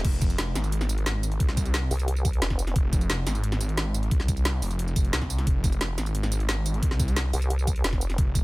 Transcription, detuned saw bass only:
0, 0, Header, 1, 2, 480
1, 0, Start_track
1, 0, Key_signature, -4, "minor"
1, 0, Tempo, 338983
1, 65, Time_signature, 4, 2, 24, 8
1, 11938, End_track
2, 0, Start_track
2, 0, Title_t, "Detuned saw bass"
2, 0, Program_c, 0, 39
2, 65, Note_on_c, 0, 29, 97
2, 766, Note_off_c, 0, 29, 0
2, 784, Note_on_c, 0, 32, 93
2, 1965, Note_off_c, 0, 32, 0
2, 1985, Note_on_c, 0, 36, 99
2, 2686, Note_off_c, 0, 36, 0
2, 3905, Note_on_c, 0, 29, 98
2, 4606, Note_off_c, 0, 29, 0
2, 4625, Note_on_c, 0, 32, 96
2, 5805, Note_off_c, 0, 32, 0
2, 5825, Note_on_c, 0, 36, 102
2, 6526, Note_off_c, 0, 36, 0
2, 6544, Note_on_c, 0, 29, 98
2, 7245, Note_off_c, 0, 29, 0
2, 7265, Note_on_c, 0, 36, 99
2, 7726, Note_off_c, 0, 36, 0
2, 7745, Note_on_c, 0, 29, 103
2, 8446, Note_off_c, 0, 29, 0
2, 8465, Note_on_c, 0, 32, 93
2, 9646, Note_off_c, 0, 32, 0
2, 9665, Note_on_c, 0, 36, 100
2, 10366, Note_off_c, 0, 36, 0
2, 11585, Note_on_c, 0, 29, 102
2, 11938, Note_off_c, 0, 29, 0
2, 11938, End_track
0, 0, End_of_file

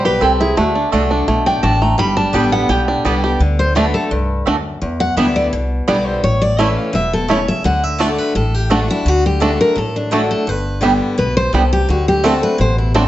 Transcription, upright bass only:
0, 0, Header, 1, 2, 480
1, 0, Start_track
1, 0, Tempo, 353774
1, 773, Time_signature, 4, 2, 24, 8
1, 17746, End_track
2, 0, Start_track
2, 0, Title_t, "Upright bass"
2, 0, Program_c, 0, 32
2, 0, Note_on_c, 0, 35, 82
2, 220, Note_off_c, 0, 35, 0
2, 289, Note_on_c, 0, 36, 80
2, 699, Note_off_c, 0, 36, 0
2, 777, Note_on_c, 0, 38, 96
2, 1128, Note_off_c, 0, 38, 0
2, 1252, Note_on_c, 0, 36, 88
2, 1661, Note_off_c, 0, 36, 0
2, 1727, Note_on_c, 0, 35, 81
2, 2139, Note_off_c, 0, 35, 0
2, 2209, Note_on_c, 0, 33, 88
2, 2620, Note_off_c, 0, 33, 0
2, 2688, Note_on_c, 0, 31, 85
2, 3043, Note_off_c, 0, 31, 0
2, 3167, Note_on_c, 0, 33, 86
2, 3579, Note_off_c, 0, 33, 0
2, 3645, Note_on_c, 0, 35, 84
2, 4058, Note_off_c, 0, 35, 0
2, 4131, Note_on_c, 0, 36, 82
2, 4541, Note_off_c, 0, 36, 0
2, 4606, Note_on_c, 0, 38, 90
2, 5313, Note_off_c, 0, 38, 0
2, 5572, Note_on_c, 0, 36, 80
2, 5982, Note_off_c, 0, 36, 0
2, 6059, Note_on_c, 0, 38, 75
2, 6466, Note_off_c, 0, 38, 0
2, 6536, Note_on_c, 0, 40, 98
2, 6887, Note_off_c, 0, 40, 0
2, 7009, Note_on_c, 0, 38, 95
2, 7420, Note_off_c, 0, 38, 0
2, 7495, Note_on_c, 0, 36, 81
2, 7903, Note_off_c, 0, 36, 0
2, 7976, Note_on_c, 0, 35, 79
2, 8384, Note_off_c, 0, 35, 0
2, 8454, Note_on_c, 0, 33, 92
2, 9157, Note_off_c, 0, 33, 0
2, 9406, Note_on_c, 0, 28, 82
2, 10112, Note_off_c, 0, 28, 0
2, 10368, Note_on_c, 0, 38, 91
2, 11073, Note_off_c, 0, 38, 0
2, 11325, Note_on_c, 0, 33, 81
2, 12031, Note_off_c, 0, 33, 0
2, 12280, Note_on_c, 0, 38, 90
2, 12987, Note_off_c, 0, 38, 0
2, 13245, Note_on_c, 0, 33, 77
2, 13951, Note_off_c, 0, 33, 0
2, 14209, Note_on_c, 0, 31, 88
2, 14913, Note_off_c, 0, 31, 0
2, 15168, Note_on_c, 0, 35, 89
2, 15577, Note_off_c, 0, 35, 0
2, 15644, Note_on_c, 0, 36, 84
2, 16054, Note_off_c, 0, 36, 0
2, 16125, Note_on_c, 0, 38, 90
2, 16830, Note_off_c, 0, 38, 0
2, 17084, Note_on_c, 0, 33, 87
2, 17746, Note_off_c, 0, 33, 0
2, 17746, End_track
0, 0, End_of_file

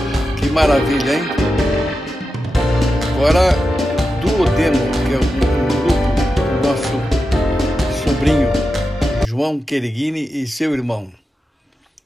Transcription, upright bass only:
0, 0, Header, 1, 2, 480
1, 0, Start_track
1, 0, Key_signature, -2, "major"
1, 0, Tempo, 476948
1, 639, Time_signature, 4, 2, 24, 8
1, 9310, End_track
2, 0, Start_track
2, 0, Title_t, "Upright bass"
2, 0, Program_c, 0, 32
2, 144, Note_on_c, 0, 31, 94
2, 560, Note_off_c, 0, 31, 0
2, 628, Note_on_c, 0, 32, 98
2, 822, Note_off_c, 0, 32, 0
2, 1391, Note_on_c, 0, 32, 100
2, 1533, Note_off_c, 0, 32, 0
2, 1595, Note_on_c, 0, 29, 104
2, 1788, Note_off_c, 0, 29, 0
2, 2563, Note_on_c, 0, 34, 116
2, 2974, Note_off_c, 0, 34, 0
2, 3049, Note_on_c, 0, 36, 96
2, 3285, Note_off_c, 0, 36, 0
2, 3327, Note_on_c, 0, 38, 86
2, 3499, Note_off_c, 0, 38, 0
2, 3530, Note_on_c, 0, 41, 103
2, 3938, Note_off_c, 0, 41, 0
2, 4012, Note_on_c, 0, 30, 86
2, 4419, Note_off_c, 0, 30, 0
2, 4491, Note_on_c, 0, 31, 108
2, 4898, Note_off_c, 0, 31, 0
2, 4973, Note_on_c, 0, 35, 105
2, 5208, Note_off_c, 0, 35, 0
2, 5251, Note_on_c, 0, 36, 96
2, 5421, Note_off_c, 0, 36, 0
2, 5457, Note_on_c, 0, 38, 99
2, 5861, Note_off_c, 0, 38, 0
2, 5934, Note_on_c, 0, 30, 103
2, 6339, Note_off_c, 0, 30, 0
2, 6410, Note_on_c, 0, 31, 104
2, 6817, Note_off_c, 0, 31, 0
2, 6888, Note_on_c, 0, 34, 103
2, 7123, Note_off_c, 0, 34, 0
2, 7163, Note_on_c, 0, 36, 88
2, 7335, Note_off_c, 0, 36, 0
2, 7365, Note_on_c, 0, 29, 112
2, 7772, Note_off_c, 0, 29, 0
2, 7843, Note_on_c, 0, 28, 101
2, 8250, Note_off_c, 0, 28, 0
2, 8321, Note_on_c, 0, 29, 111
2, 8728, Note_off_c, 0, 29, 0
2, 8799, Note_on_c, 0, 31, 93
2, 9206, Note_off_c, 0, 31, 0
2, 9310, End_track
0, 0, End_of_file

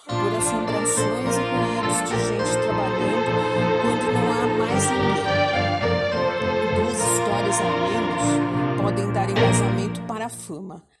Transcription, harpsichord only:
0, 0, Header, 1, 2, 480
1, 0, Start_track
1, 0, Key_signature, -2, "major"
1, 0, Tempo, 573066
1, 83, Time_signature, 4, 2, 24, 8
1, 4881, Tempo, 588235
1, 8731, End_track
2, 0, Start_track
2, 0, Title_t, "Harpsichord"
2, 0, Program_c, 0, 6
2, 75, Note_on_c, 0, 65, 43
2, 531, Note_off_c, 0, 65, 0
2, 566, Note_on_c, 0, 74, 46
2, 791, Note_off_c, 0, 74, 0
2, 813, Note_on_c, 0, 72, 47
2, 1036, Note_off_c, 0, 72, 0
2, 1055, Note_on_c, 0, 70, 48
2, 1502, Note_off_c, 0, 70, 0
2, 1533, Note_on_c, 0, 69, 51
2, 1756, Note_off_c, 0, 69, 0
2, 1765, Note_on_c, 0, 70, 54
2, 1992, Note_off_c, 0, 70, 0
2, 2004, Note_on_c, 0, 72, 57
2, 3891, Note_off_c, 0, 72, 0
2, 3924, Note_on_c, 0, 70, 65
2, 4366, Note_off_c, 0, 70, 0
2, 4395, Note_on_c, 0, 79, 65
2, 4620, Note_off_c, 0, 79, 0
2, 4635, Note_on_c, 0, 77, 64
2, 4861, Note_off_c, 0, 77, 0
2, 4878, Note_on_c, 0, 74, 60
2, 5100, Note_off_c, 0, 74, 0
2, 5118, Note_on_c, 0, 72, 64
2, 5807, Note_off_c, 0, 72, 0
2, 5837, Note_on_c, 0, 70, 45
2, 7262, Note_off_c, 0, 70, 0
2, 7774, Note_on_c, 0, 70, 66
2, 8038, Note_off_c, 0, 70, 0
2, 8731, End_track
0, 0, End_of_file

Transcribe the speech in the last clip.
por assombrações e ruídos de gente trabalhando quando não há mais ninguém. Duas histórias, ao menos, podem dar embasamento para a fama.